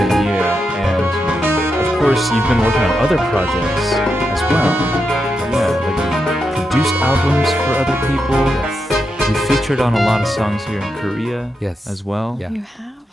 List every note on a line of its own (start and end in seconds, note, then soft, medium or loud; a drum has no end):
0.10 0.21 G#1 medium
0.10 0.19 C4 loud
0.10 0.19 D#4 loud
0.10 0.19 G#4 medium
0.10 0.20 G#5 loud
0.10 cowbell medium
0.10 low conga loud
0.10 high timbale loud
0.10 long guiro loud
0.10 claves loud
0.10 maracas loud
0.25 0.80 F4 loud
0.25 0.80 F5 medium
0.39 0.63 C#3 loud
0.39 cowbell loud
0.39 high conga soft
0.39 low agogo loud
0.39 long guiro medium
0.39 claves medium
0.55 0.79 G#3 medium
0.55 0.79 G#4 medium
0.55 0.79 G#5 medium
0.55 high conga soft
0.69 cowbell medium
0.69 high conga medium
0.69 low timbale medium
0.69 low agogo medium
0.69 short guiro medium
0.83 1.24 F2 loud
0.83 1.07 F3 medium
0.83 1.08 C#4 medium
0.83 0.97 C#4 loud
0.83 1.08 C#5 medium
0.83 0.98 C#5 medium
0.83 1.08 C#6 medium
0.83 high conga soft
0.83 low conga medium
0.83 low agogo loud
0.83 short guiro medium
0.83 claves medium
0.98 1.39 C#4 loud
0.98 1.40 C#5 medium
0.98 cowbell loud
0.98 high conga soft
0.98 low conga medium
0.98 long guiro medium
1.13 1.37 G#3 medium
1.13 1.37 G#4 medium
1.13 1.37 G#5 medium
1.13 high conga soft
1.13 low agogo loud
1.27 1.95 D#2 medium
1.27 1.43 F3 medium
1.27 cowbell medium
1.27 high conga loud
1.27 low timbale medium
1.27 low agogo loud
1.27 short guiro medium
1.42 1.54 D#3 loud
1.42 1.69 D#4 loud
1.42 1.54 D#4 loud
1.42 1.69 D#5 medium
1.42 1.55 D#5 medium
1.42 cowbell medium
1.42 low agogo loud
1.42 short guiro medium
1.42 claves medium
1.56 1.69 D#3 medium
1.56 1.81 D#3 loud
1.56 1.69 D#4 medium
1.56 1.69 D#5 medium
1.56 cowbell loud
1.56 high conga soft
1.56 long guiro medium
1.71 1.96 F#3 medium
1.71 1.92 F4 loud
1.71 1.96 F#4 medium
1.71 1.92 F5 medium
1.71 1.96 F#5 medium
1.71 cowbell medium
1.71 high conga soft
1.85 cowbell medium
1.85 high conga medium
1.85 low timbale medium
1.85 low agogo loud
1.85 short guiro medium
1.85 claves medium
1.92 2.00 G#4 medium
2.00 2.42 A#1 loud
2.00 2.24 F#3 medium
2.00 2.24 D#4 medium
2.00 2.60 F#4 loud
2.00 2.25 D#5 medium
2.00 2.60 F#5 medium
2.00 2.25 D#6 medium
2.00 high conga soft
2.00 short guiro medium
2.15 cowbell loud
2.15 high conga soft
2.15 low agogo loud
2.15 long guiro medium
2.15 claves medium
2.29 2.54 A#3 medium
2.29 2.54 A#4 medium
2.29 2.54 A#5 medium
2.29 high conga soft
2.44 3.13 F1 loud
2.44 2.61 F3 medium
2.44 cowbell medium
2.44 high conga medium
2.44 low timbale loud
2.44 low agogo loud
2.44 short guiro medium
2.58 2.83 A3 medium
2.58 3.15 D#4 loud
2.58 2.83 A4 loud
2.58 3.15 D#5 medium
2.58 2.83 A5 medium
2.58 cowbell medium
2.58 high conga loud
2.58 low agogo medium
2.58 short guiro medium
2.74 2.97 D#3 loud
2.74 cowbell loud
2.74 low agogo loud
2.74 long guiro medium
2.74 claves medium
2.88 3.12 C4 medium
2.88 3.12 C5 medium
2.88 3.13 C6 medium
2.88 high conga soft
3.03 cowbell medium
3.03 high conga medium
3.03 low timbale medium
3.03 low agogo medium
3.03 short guiro medium
3.17 3.59 C2 loud
3.17 3.42 F3 medium
3.17 3.33 C4 medium
3.17 3.42 F4 loud
3.17 3.33 C5 medium
3.17 3.42 F5 medium
3.17 3.42 F6 medium
3.17 high conga soft
3.17 low conga medium
3.17 low agogo medium
3.17 short guiro medium
3.17 claves medium
3.32 3.61 C4 loud
3.32 3.61 C5 medium
3.32 cowbell loud
3.32 high conga soft
3.32 long guiro medium
3.47 3.72 C4 medium
3.47 3.72 C5 medium
3.47 3.72 C6 medium
3.47 high conga soft
3.47 low agogo medium
3.62 4.30 G#1 medium
3.62 3.79 F3 medium
3.62 3.76 C#4 loud
3.62 3.76 C#5 medium
3.62 cowbell medium
3.62 high conga medium
3.62 low timbale loud
3.62 low agogo loud
3.62 short guiro medium
3.76 3.88 G#3 medium
3.76 4.07 D#4 loud
3.76 3.88 G#4 loud
3.76 4.07 D#5 medium
3.76 3.89 G#5 loud
3.76 cowbell medium
3.76 high conga medium
3.76 low agogo loud
3.76 short guiro medium
3.76 claves medium
3.91 4.16 D#3 loud
3.91 4.03 G#3 medium
3.91 4.03 G#4 medium
3.91 4.03 G#5 medium
3.91 cowbell loud
3.91 high bongo medium
3.91 long guiro medium
4.06 4.30 C4 medium
4.06 4.35 F4 loud
4.06 4.30 C5 medium
4.06 4.34 F5 medium
4.06 4.30 C6 medium
4.06 cowbell medium
4.06 high bongo loud
4.06 high conga soft
4.20 cowbell medium
4.20 high bongo medium
4.20 high conga loud
4.20 low timbale medium
4.20 low agogo loud
4.20 short guiro medium
4.20 claves medium
4.34 4.76 D#2 loud
4.34 4.59 F3 medium
4.34 4.95 F#4 loud
4.34 4.59 G#4 medium
4.34 4.95 F#5 loud
4.34 4.59 G#5 medium
4.34 4.59 G#6 medium
4.34 high conga soft
4.34 short guiro medium
4.49 cowbell loud
4.49 low bongo loud
4.49 high conga soft
4.49 low agogo loud
4.49 long guiro medium
4.49 claves medium
4.64 4.89 D#4 medium
4.64 4.89 D#5 medium
4.64 4.89 D#6 medium
4.64 low bongo loud
4.64 high conga soft
4.79 5.47 A#1 medium
4.79 4.95 D#3 medium
4.79 cowbell medium
4.79 low bongo medium
4.79 high conga medium
4.79 low timbale loud
4.79 low agogo medium
4.79 short guiro medium
4.92 5.17 F3 medium
4.92 5.18 F4 medium
4.92 5.18 F5 medium
4.92 cowbell medium
4.92 low bongo medium
4.92 high conga loud
4.92 low agogo medium
4.92 short guiro medium
4.97 5.39 F4 loud
4.97 5.39 F5 medium
5.08 5.32 C#3 loud
5.08 cowbell loud
5.08 high conga soft
5.08 low agogo loud
5.08 long guiro medium
5.08 claves medium
5.08 maracas medium
5.23 5.48 G#3 medium
5.23 5.48 G#4 medium
5.23 5.48 G#5 medium
5.23 high conga soft
5.23 maracas soft
5.38 5.53 D#4 medium
5.38 5.53 D#5 medium
5.38 cowbell medium
5.38 high conga medium
5.38 low timbale medium
5.38 low agogo medium
5.38 short guiro medium
5.38 maracas medium
5.52 5.94 F2 loud
5.52 5.76 F3 medium
5.52 5.77 C#4 medium
5.52 5.68 C#4 medium
5.52 5.77 C#5 medium
5.52 5.67 C#5 medium
5.52 5.77 C#6 medium
5.52 high conga soft
5.52 low conga medium
5.52 low agogo loud
5.52 short guiro medium
5.52 claves medium
5.52 maracas soft
5.67 6.09 C#4 medium
5.67 6.09 C#5 medium
5.67 cowbell loud
5.67 high conga soft
5.67 low conga medium
5.67 long guiro medium
5.67 maracas medium
5.82 6.06 G#3 medium
5.82 6.07 G#4 medium
5.82 6.07 G#5 medium
5.82 high conga soft
5.82 low agogo medium
5.82 maracas soft
5.97 6.65 D#2 medium
5.97 6.13 F3 medium
5.97 cowbell medium
5.97 high conga loud
5.97 low timbale loud
5.97 low agogo loud
5.97 short guiro medium
5.97 maracas medium
6.11 6.24 D#3 loud
6.11 6.23 D#4 loud
6.11 6.25 D#4 loud
6.11 6.24 D#5 loud
6.11 6.26 D#5 medium
6.11 cowbell medium
6.11 high conga medium
6.11 low agogo loud
6.11 short guiro medium
6.11 claves medium
6.11 maracas soft
6.26 6.49 D#3 loud
6.26 6.39 D#3 medium
6.26 6.33 D#4 medium
6.26 6.38 D#4 medium
6.26 6.39 D#5 medium
6.26 6.34 D#5 medium
6.26 cowbell loud
6.26 high conga soft
6.26 long guiro medium
6.26 maracas medium
6.41 6.65 F#3 medium
6.41 6.65 F#4 medium
6.41 6.65 F#5 medium
6.41 cowbell medium
6.41 high conga soft
6.41 maracas soft
6.55 cowbell medium
6.55 high conga medium
6.55 low timbale medium
6.55 low agogo loud
6.55 short guiro medium
6.55 claves medium
6.55 maracas medium
6.70 7.11 F#2 loud
6.70 6.93 F#3 medium
6.70 6.94 D#4 medium
6.70 7.25 F#4 loud
6.70 6.94 D#5 medium
6.70 7.26 F#5 loud
6.70 6.95 D#6 medium
6.70 high conga soft
6.70 short guiro medium
6.70 maracas soft
6.84 cowbell loud
6.84 high conga soft
6.84 low agogo loud
6.84 long guiro medium
6.84 claves medium
6.84 maracas medium
7.00 7.24 A#3 medium
7.00 7.24 A#4 medium
7.00 7.24 A#5 medium
7.00 high conga soft
7.00 maracas soft
7.14 7.82 F2 medium
7.14 7.30 F3 loud
7.14 cowbell medium
7.14 high conga medium
7.14 low timbale loud
7.14 low agogo medium
7.14 short guiro medium
7.14 maracas medium
7.29 7.53 A3 medium
7.29 7.88 F4 loud
7.29 7.54 A4 medium
7.29 7.89 F5 medium
7.29 7.54 A5 medium
7.29 cowbell medium
7.29 high conga medium
7.29 low agogo medium
7.29 short guiro medium
7.29 maracas soft
7.44 7.67 D#3 loud
7.44 cowbell loud
7.44 high conga soft
7.44 low agogo loud
7.44 long guiro medium
7.44 claves medium
7.44 maracas medium
7.59 7.83 C4 medium
7.59 7.83 C5 medium
7.59 7.83 C6 medium
7.59 high conga soft
7.59 maracas soft
7.73 cowbell medium
7.73 high conga medium
7.73 low timbale medium
7.73 low agogo medium
7.73 short guiro medium
7.73 maracas medium
7.87 8.28 C2 loud
7.87 8.11 F3 medium
7.87 8.29 C#4 loud
7.87 8.11 F4 medium
7.87 8.30 C#5 medium
7.87 8.12 F5 medium
7.87 8.12 F6 medium
7.87 high conga soft
7.87 low conga medium
7.87 low agogo loud
7.87 short guiro medium
7.87 claves medium
7.87 maracas soft
8.02 cowbell loud
8.02 high conga soft
8.02 low conga medium
8.02 long guiro medium
8.02 maracas medium
8.16 8.41 C4 medium
8.16 8.42 C5 medium
8.16 8.42 C6 medium
8.16 high conga soft
8.16 low agogo medium
8.16 maracas soft
8.31 8.59 G#1 medium
8.31 8.47 F3 loud
8.31 cowbell medium
8.31 high conga medium
8.31 low timbale loud
8.31 low agogo loud
8.31 short guiro medium
8.31 maracas medium
8.46 8.59 G#3 medium
8.46 8.60 C4 medium
8.46 8.59 G#4 loud
8.46 8.60 C5 medium
8.46 8.59 G#5 loud
8.46 cowbell medium
8.46 high conga medium
8.46 low agogo loud
8.46 short guiro medium
8.46 claves medium
8.46 maracas soft
8.62 8.85 D#3 loud
8.90 9.01 G#1 loud
8.90 8.99 D#4 loud
8.90 9.00 G#4 loud
8.90 8.98 G#4 loud
8.90 9.00 C5 medium
8.90 8.98 C5 loud
8.90 9.00 D#5 loud
8.90 cowbell loud
8.90 high conga loud
8.90 high timbale loud
8.90 long guiro loud
8.90 claves medium
8.90 maracas loud
9.07 9.29 F3 medium
9.19 9.31 G#1 loud
9.19 9.27 D#4 loud
9.19 9.29 G#4 medium
9.19 9.27 G#4 loud
9.19 9.27 C5 loud
9.19 9.29 C5 medium
9.19 9.29 D#5 loud
9.19 cowbell loud
9.19 high conga loud
9.19 high timbale loud
9.19 claves loud
9.19 maracas loud
9.34 9.46 G#1 medium
9.34 9.43 D#4 medium
9.34 9.44 G#4 loud
9.34 9.43 G#4 medium
9.34 9.42 C5 medium
9.34 9.45 C5 loud
9.34 9.44 D#5 medium
9.34 cowbell loud
9.34 high conga loud
9.34 high timbale loud
9.34 long guiro loud
9.34 claves loud
9.34 maracas loud
9.49 9.60 G#1 loud
9.49 9.65 D#3 medium
9.49 9.56 D#4 loud
9.49 9.59 G#4 loud
9.49 9.56 G#4 loud
9.49 9.59 C5 loud
9.49 9.57 C5 loud
9.49 9.59 D#5 loud
9.49 cowbell loud
9.49 high conga loud
9.49 high timbale loud
9.49 long guiro loud
9.49 claves loud
9.49 maracas loud
9.78 10.20 A#1 loud
9.78 cowbell loud
9.78 high conga soft
9.78 low agogo loud
9.78 long guiro medium
9.78 claves medium
9.78 maracas medium
9.93 10.17 F3 medium
9.93 10.18 F4 medium
9.93 10.18 F5 medium
9.93 10.21 F5 loud
9.93 maracas soft
10.08 cowbell medium
10.08 high conga medium
10.08 low timbale medium
10.08 low agogo medium
10.08 short guiro medium
10.08 maracas medium
10.22 10.64 F2 medium
10.22 10.35 C#4 medium
10.22 10.35 C#5 medium
10.22 10.40 D#5 medium
10.22 10.35 C#6 medium
10.22 high conga soft
10.22 low conga medium
10.22 low agogo loud
10.22 short guiro medium
10.22 claves medium
10.22 maracas soft
10.37 10.49 F3 medium
10.37 10.49 F4 medium
10.37 10.82 C#5 loud
10.37 10.50 F5 medium
10.37 cowbell loud
10.37 high conga soft
10.37 low conga medium
10.37 long guiro medium
10.37 maracas medium
10.52 10.76 G#3 medium
10.52 10.77 G#4 medium
10.52 10.77 G#5 medium
10.52 high conga soft
10.52 low agogo medium
10.52 maracas soft
10.66 10.93 D#2 medium
10.66 cowbell medium
10.66 high conga medium
10.66 low timbale medium
10.66 low agogo medium
10.66 short guiro medium
10.66 maracas medium
10.81 10.93 D#3 loud
10.81 10.94 D#4 loud
10.81 10.89 C#5 loud
10.81 10.94 D#5 medium
10.81 cowbell medium
10.81 high conga medium
10.81 low agogo loud
10.81 short guiro medium
10.81 claves medium
10.81 maracas soft
10.96 11.20 D#3 medium
10.96 11.20 D#4 medium
10.96 11.24 A#4 loud
10.96 11.21 D#5 medium
10.96 cowbell loud
10.96 high conga soft
10.96 long guiro medium
10.96 maracas medium
11.11 cowbell medium
11.11 high conga soft
11.11 maracas soft
11.25 11.49 A#3 medium
11.25 11.50 A#4 medium
11.25 11.54 C#5 medium
11.25 11.50 A#5 medium
11.25 cowbell medium
11.25 high conga medium
11.25 low timbale medium
11.25 low agogo loud
11.25 short guiro medium
11.25 claves medium
11.25 maracas medium
11.40 11.81 A#1 medium
11.40 high conga soft
11.40 short guiro medium
11.40 maracas soft
11.54 11.67 D#3 medium
11.54 11.67 D#4 medium
11.54 11.67 D#5 medium
11.54 11.69 D#5 loud
11.54 cowbell loud
11.54 low agogo loud
11.54 long guiro medium
11.54 claves medium
11.54 maracas medium
11.69 11.94 F#3 medium
11.69 11.94 F#4 medium
11.69 11.97 D#5 medium
11.69 11.94 F#5 medium
11.69 maracas soft
11.84 12.11 D#2 medium
11.84 cowbell medium
11.84 high conga medium
11.84 low timbale medium
11.84 low agogo medium
11.84 short guiro medium
11.84 maracas medium
11.98 12.12 D#3 loud
11.98 12.12 D#4 medium
11.98 12.12 D#5 medium
11.98 cowbell medium
11.98 high conga medium
11.98 low agogo medium
11.98 short guiro medium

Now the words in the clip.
a year. And Wow. of course, you've been working on other projects as well. Yes. Yeah, like you've produced albums for other people. Yes. You featured on a lot of songs here in Korea Yes. as well. Yeah. You have